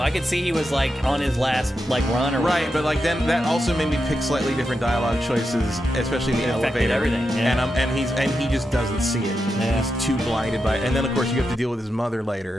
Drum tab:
CC |----------------|x---------------|----------------|----------------|
HH |o-o-o-o-o-o-----|o-o-o-o-o-o-o-o-|o-o-o-o-o-o-o-o-|o-o-o-o-o-o-o-o-|
SD |----o-------o-oo|----o-------o---|----o-------o---|----o-------o---|
BD |o-----o-o-o--o--|o-------o-o---o-|o-------o-o---o-|o-------o-o---o-|

CC |----------------|----------------|
HH |o-o-o-o-o-o-----|o-o-o-o-o-o-o-o-|
SD |----o-------oooo|----o-------o---|
BD |o-----o-o-o-----|o-------o-o---o-|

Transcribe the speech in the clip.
I could see he was like on his last like run or Right, whatever. but like then that also made me pick slightly different dialogue choices, especially in the It elevator. everything, yeah. And um, and he's and he just doesn't see it. Yeah. He's too blinded by it. And then of course you have to deal with his mother later.